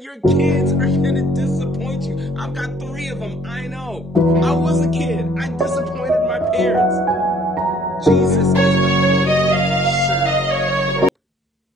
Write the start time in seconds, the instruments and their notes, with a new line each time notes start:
0.23 grand piano F#1 F#2 F#3 C#4 A#4
4.15 grand piano E2 F#3 E4 B4
5.61 grand piano C#5
6.09 grand piano D#5
6.41 grand piano E5
6.57 grand piano F#3 E4 B4
6.75 grand piano F#5
7.07 grand piano G#5
7.57 grand piano A#5
8.06 grand piano F#1 F#2 F#3 C#4 A#4
8.56 violin section C#5
9.30 violin section D#5
9.54 violin section F5
10.28 violin section D#5
10.52 violin section C#5
11.01 grand piano F#3 C#4 C#5, violin section A#4